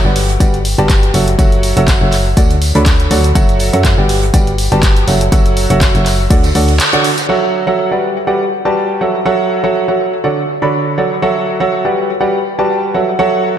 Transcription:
0.05 G1 G3 F#4 G4 B4 D5 F#5
0.16 open hi-hat
0.30 closed hi-hat
0.40 G1 G3 F#4 G4 B4 D5 F#5, kick, closed hi-hat, tambourine
0.54 closed hi-hat
0.65 open hi-hat, tambourine
0.78 G1 G3 F#4 G4 B4 D5 A5, snare, closed hi-hat
0.89 kick, snare, clap, closed hi-hat, tambourine
1.03 closed hi-hat
1.14 F#1 F#3 F#4 A4 C#5 E5 F#5, open hi-hat, tambourine
1.28 closed hi-hat
1.39 F#1 F#3 F#4 A4 C#5 E5 F#5, kick, closed hi-hat, tambourine
1.52 closed hi-hat
1.63 open hi-hat, tambourine
1.77 F#1 F#3 F#4 A4 C#5 E5 F#5, closed hi-hat
1.87 kick, snare, clap, closed hi-hat, tambourine
2.01 F#1 F#3 F#4 A4 C#5 E5 F#5
2.12 snare, clap, open hi-hat, tambourine
2.37 D2 D3 F#4 A4 C#5 D5 F#5, kick, closed hi-hat, tambourine
2.50 closed hi-hat
2.62 snare, open hi-hat, tambourine
2.75 D2 D3 F#4 A4 C#5 D5 B5, closed hi-hat
2.86 kick, snare, clap, closed hi-hat, tambourine
3.00 closed hi-hat
3.11 D2 F#3 F#4 A4 C#5 D5 F#5, open hi-hat, tambourine
3.24 snare, closed hi-hat
3.35 F#1 F#3 F#4 A4 C#5 E5 F#5, kick, closed hi-hat, tambourine
3.49 closed hi-hat
3.59 open hi-hat, tambourine
3.73 F#2 F#3 F#4 A4 C#5 E5 F#5, closed hi-hat
3.85 kick, snare, clap, closed hi-hat, tambourine
3.98 G1 G3 F#4 G4 B4 D5 F#5
4.09 open hi-hat
4.23 closed hi-hat
4.34 G1 G3 F#4 G4 B4 D5 F#5, kick, closed hi-hat, tambourine
4.47 closed hi-hat
4.58 open hi-hat, tambourine
4.72 G1 G3 F#4 G4 B4 D5 A5, snare, closed hi-hat
4.82 kick, snare, clap, closed hi-hat, tambourine
4.96 closed hi-hat
5.07 F#1 F#3 F#4 A4 C#5 E5 F#5, open hi-hat, tambourine
5.21 closed hi-hat
5.32 F#1 F#3 F#4 A4 C#5 E5 F#5, kick, closed hi-hat, tambourine
5.46 closed hi-hat
5.57 open hi-hat, tambourine
5.70 F#1 F#3 F#4 A4 C#5 E5 F#5, closed hi-hat
5.81 kick, snare, clap, closed hi-hat, tambourine
5.95 F#1 F#3 F#4 A4 C#5 E5 F#5, closed hi-hat
6.05 snare, clap, open hi-hat, tambourine
6.30 D2 D3 F#4 A4 C#5 D5 F#5, kick, snare, closed hi-hat, open hi-hat
6.43 snare, closed hi-hat, tambourine
6.55 D2 D3 F#4 A4 C#5 D5 F#5, open hi-hat
6.68 snare, closed hi-hat, open hi-hat
6.80 snare, clap, closed hi-hat, tambourine
6.93 D3 F#4 A4 C#5 D5 F#5, closed hi-hat
7.04 snare, open hi-hat
7.18 snare, closed hi-hat, tambourine
7.29 F#3 F#4 A4 C#5 E5 F#5, crash
7.67 F#3 F#4 A4 C#5 E5 F#5
7.77 tambourine
7.92 G3 F#4 G4 B4 D5 F#5
8.03 snare, open hi-hat
8.16 closed hi-hat
8.27 G3 F#4 G4 B4 D5 F#5, tambourine
8.52 tambourine
8.65 G3 F#4 G4 B4 D5 A5, snare
8.76 tambourine
9.01 F#3 F#4 A4 C#5 E5 F#5, tambourine
9.26 F#3 F#4 A4 C#5 E5 F#5, tambourine
9.51 tambourine
9.64 F#3 F#4 A4 C#5 E5 F#5
9.75 tambourine
9.88 F#3 F#4 A4 C#5 E5 F#5
9.99 snare, tambourine
10.24 D3 F#4 A4 C#5 D5 F#5, tambourine
10.37 closed hi-hat
10.48 snare, tambourine
10.62 D3 F#4 A4 C#5 D5 B5
10.72 tambourine
10.98 F#3 F#4 A4 C#5 D5 F#5, tambourine
11.12 snare
11.22 F#3 F#4 A4 C#5 E5 F#5, tambourine
11.47 tambourine
11.60 F#3 F#4 A4 C#5 E5 F#5
11.72 tambourine
11.85 G3 F#4 G4 B4 D5 F#5
11.96 snare, open hi-hat
12.10 closed hi-hat
12.21 G3 F#4 G4 B4 D5 F#5, tambourine
12.45 tambourine
12.58 G3 F#4 G4 B4 D5 A5, snare
12.69 tambourine
12.94 F#3 F#4 A4 C#5 E5 F#5, tambourine
13.18 F#3 F#4 A4 C#5 E5 F#5, tambourine
13.44 tambourine

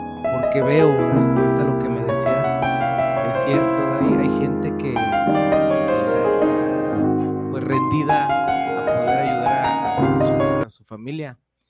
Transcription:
Already playing: E2 E3 G#3 D#4 G#5
0.24 E5
0.43 D#5
0.62 B4
0.79 G#4
0.99 E4
1.11 C2 C3 A#3
1.16 E4
1.36 G4
2.09 C#5
2.26 E5
2.44 F#5
2.62 G5
2.81 F5
2.98 E5
3.17 C#5
3.35 C5
3.53 E4
4.00 F2
4.05 D#3 G#3
4.11 F4
4.96 G5
5.12 F5
5.26 D#3 G3 D#4
5.35 D5
5.52 D#5
5.70 C#5
5.88 C5
6.07 A#4
6.24 G#4
6.42 D#4
6.92 G#2 D#3
7.00 C4
7.04 F#4
7.72 C6
8.09 G#5
8.29 F5
8.48 F#5
8.67 A#4
8.87 D#5
9.08 F#5
9.26 F5
9.46 G#5
9.64 A#5
9.85 F#5
9.97 C#2 G#2 D#3 C4 F4
10.02 G4 F5
10.20 D#5
10.40 C#5

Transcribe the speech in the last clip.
porque veo, ¿verdad? Ahorita lo que me decías, es cierto, hay, hay gente que, que, ya está pues rendida a poder ayudar a, su, a, su, familia.